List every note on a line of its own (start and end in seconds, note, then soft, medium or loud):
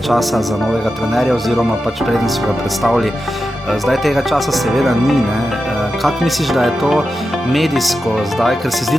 0.04 1.98 D2 medium
0.04 0.12 D3 medium
0.04 1.97 A3 medium
0.04 1.98 D4 medium
0.04 1.98 F4 medium
0.04 1.99 A4 medium
0.04 4.49 D5 medium
0.04 4.49 F5 medium
0.04 1.99 D6 medium
0.19 0.26 F3 medium
0.19 0.23 D4 medium
0.33 0.40 A3 medium
0.33 0.37 A3 medium
0.47 0.54 D4 medium
0.61 0.72 D4 medium
0.61 0.65 F4 medium
0.75 0.85 D3 medium
0.75 0.79 D3 medium
0.89 1.00 F3 medium
1.03 1.10 A3 medium
1.03 1.13 D4 medium
1.17 1.24 D3 medium
1.17 1.24 D4 medium
1.31 1.38 F3 medium
1.44 1.52 A3 medium
1.44 1.49 A3 medium
1.59 1.66 D4 medium
1.59 1.69 F4 medium
1.73 1.84 D4 medium
1.73 1.77 F4 medium
1.87 1.92 D3 medium
2.00 4.50 G1 medium
2.00 2.12 D3 medium
2.00 4.49 F3 medium
2.00 4.50 G3 medium
2.00 4.50 C4 medium
2.00 4.50 D4 medium
2.00 4.51 G4 medium
2.00 2.05 G4 medium
2.00 4.50 G4 medium
2.00 8.97 D6 medium
2.15 2.22 F3 medium
2.15 2.26 G4 medium
2.29 2.36 C3 medium
2.43 2.50 D3 medium
2.43 2.48 G4 medium
2.57 2.61 F3 medium
2.57 2.64 D4 medium
2.71 2.78 G3 medium
2.85 2.89 C4 medium
2.85 2.96 G4 medium
2.99 3.04 C3 medium
2.99 3.10 G3 medium
3.13 3.24 D3 medium
3.27 3.35 F3 medium
3.27 3.38 G4 medium
3.41 3.49 C3 medium
3.41 3.48 G4 medium
3.55 3.63 D3 medium
3.69 3.74 F3 medium
3.69 3.77 D4 medium
3.84 3.91 G3 medium
3.84 3.94 B4 medium
3.97 4.02 C4 medium
3.97 4.08 G4 medium
4.12 4.16 C3 medium
4.25 4.36 D3 medium
4.25 4.30 G4 medium
4.39 4.47 F3 medium
4.39 4.50 G4 medium
4.52 6.47 C2 medium
4.52 4.61 B2 medium
4.52 6.46 E3 medium
4.52 6.46 G3 medium
4.52 6.46 C4 medium
4.52 6.47 G4 medium
4.52 6.47 B4 medium
4.52 6.46 B4 medium
4.52 6.47 E5 medium
4.52 8.97 G5 medium
4.68 4.75 C3 medium
4.68 4.72 C4 medium
4.81 4.86 E3 medium
4.81 4.89 G3 medium
4.96 5.03 G3 loud
5.09 5.14 B3 medium
5.09 5.20 C4 medium
5.24 5.28 B2 medium
5.24 5.34 C3 medium
5.38 5.49 C3 medium
5.52 5.59 E3 medium
5.52 5.62 C4 medium
5.65 5.73 B2 medium
5.65 5.72 C4 medium
5.80 5.87 C3 medium
5.93 5.98 E3 medium
5.93 6.01 G3 medium
6.08 6.15 G3 medium
6.08 6.18 E4 medium
6.22 6.26 B3 medium
6.22 6.32 C4 medium
6.36 6.40 B2 medium
6.48 8.97 F2 medium
6.48 8.97 F3 medium
6.48 6.61 F3 medium
6.48 8.97 G3 medium
6.48 8.97 A3 medium
6.48 8.97 C4 medium
6.48 6.54 F4 medium
6.48 8.97 G4 medium
6.48 8.97 A4 medium
6.48 8.97 F5 medium
6.64 6.71 G3 medium
6.64 6.74 F4 medium
6.78 6.85 C3 medium
6.92 6.99 F3 medium
6.92 6.96 F4 medium
7.06 7.10 G3 medium
7.06 7.13 C4 medium
7.20 7.27 A3 medium
7.33 7.38 C4 medium
7.33 7.44 F4 medium
7.48 7.52 C3 medium
7.48 7.58 F3 medium
7.62 7.73 F3 medium
7.76 7.83 G3 medium
7.76 7.86 F4 medium
7.90 7.97 C3 medium
7.90 7.97 F4 medium
8.04 8.11 F3 medium
8.18 8.25 F3 medium
8.18 8.25 C4 medium
8.32 8.43 C3 medium
8.32 8.42 A4 medium
8.45 8.53 F3 medium
8.45 8.56 F4 medium
8.60 8.71 C4 medium
8.73 8.85 G3 medium
8.73 8.78 F4 medium
8.88 8.97 C3 medium
8.88 8.97 F4 medium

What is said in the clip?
časa za novega trenerja, oziroma pač preden so ga predstavili. Uh, zdaj tega časa seveda ni. Uh, Kaj misliš, da je to medijsko zdaj, ker se zdi,